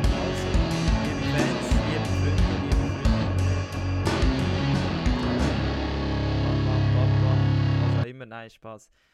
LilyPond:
<<
  \new Staff \with { instrumentName = "Tonewheel organ" } { \time 4/4 \key cis \minor \tempo 4 = 90 <fis cis' gis'>1~ | <fis cis' gis'>1 | <cis' gis' cis''>1 | }
  \new Staff \with { instrumentName = "Distorted electric guitar" } { \clef bass \time 4/4 \key cis \minor <fis, fis>8. <e, e>8 <a, a>16 fis,16 <cis cis'>16 <b, b>8 <a, a>8 fis,8 <fis, fis>16 fis,16~ | fis,16 r16 <a, a>16 fis,8 r16 fis,8 <e, e>16 <bis, bis>16 <fis, fis>16 <cis cis'>16 <fis, fis>16 <e, e>16 <b, b>8 | <cis, gis, cis>1 | }
  \new Staff \with { instrumentName = "Distorted electric guitar" } { \clef bass \time 4/4 \key cis \minor <fis, fis>8. <e, e>8 <a, a>16 fis,16 <cis cis'>16 <b, b>8 <a, a>8 fis,8 <fis, fis>16 fis,16~ | fis,16 r16 <a, a>16 fis,8 r16 fis,8 <e, e>16 <bis, bis>16 <fis, fis>16 <cis cis'>16 <fis, fis>16 <e, e>16 <b, b>8 | <cis, gis, cis>1 | }
  \new Staff \with { instrumentName = "Picked electric bass" } { \clef bass \time 4/4 \key cis \minor fis,,8. e,,8 a,,16 fis,,16 cis,16 b,,8 a,,8 fis,,8 fis,,16 fis,,16~ | fis,,16 r16 a,,16 fis,,8 r16 fis,,8 e,,16 bis,,16 fis,,16 cis,16 fis,,16 e,,16 b,,8 | cis,,1 | }
  \new DrumStaff \with { instrumentName = "Drums" } \drummode { \time 4/4 <cymc bd>8 cymc16 bd16 cymc16 bd16 cymc8 <cymc sn>8 <cymc bd>8 cymc8 <cymc bd>8 | <cymc bd>8 <cymc bd>8 cymc8 cymc8 <cymc sn>16 bd16 cymc8 sn8 bd16 tomfh16 | <sn tomfh>4 r4 r4 r4 | }
>>